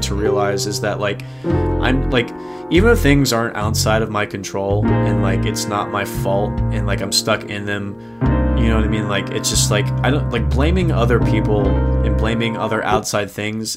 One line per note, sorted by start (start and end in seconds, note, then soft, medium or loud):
0.00 0.16 C2 medium
0.00 1.42 C3 medium
0.00 1.44 C4 medium
0.00 1.45 D4 medium
0.00 1.46 D#4 medium
0.00 0.20 A#4 medium
0.00 1.48 A#4 medium
0.25 0.87 G4 medium
1.44 4.81 F3 medium
1.44 4.82 C4 medium
1.49 2.06 F1 loud
1.49 4.83 D#4 medium
1.49 4.84 F#4 medium
1.54 4.86 A4 medium
2.77 3.12 F1 medium
3.61 3.97 F#1 medium
4.70 4.85 A1 medium
4.83 8.19 A#2 medium
4.83 8.20 A#3 medium
4.87 5.44 A#1 loud
4.87 8.21 D#4 medium
4.87 8.23 G#4 medium
4.93 8.24 C5 medium
6.15 6.50 C2 medium
6.58 6.93 A#1 medium
8.21 11.15 C3 medium
8.21 11.16 A#3 medium
8.26 8.82 C2 loud
8.26 11.18 D4 medium
8.26 11.19 D#4 medium
8.31 11.20 C5 medium
9.53 10.24 C2 medium
10.38 10.73 D2 medium
10.80 11.15 C2 medium
11.19 11.57 A#1 medium
11.19 11.57 C3 medium
11.19 11.63 A#3 medium
11.19 11.62 D4 medium
11.23 11.64 D#4 medium
11.23 11.65 C5 medium
11.59 12.97 C3 medium
11.59 12.97 C4 medium
11.64 12.21 C2 loud
11.64 12.97 D4 medium
11.64 12.97 D#4 medium
11.64 12.87 C5 medium
11.69 11.74 A4 medium
11.76 12.97 A#4 medium
12.91 12.97 D2 medium
12.91 12.97 G4 medium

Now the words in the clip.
to realize is that, like, I'm like, even if things aren't outside of my control and, like, it's not my fault and, like, I'm stuck in them, you know what I mean? Like, it's just like, I don't, like, blaming other people and blaming other outside things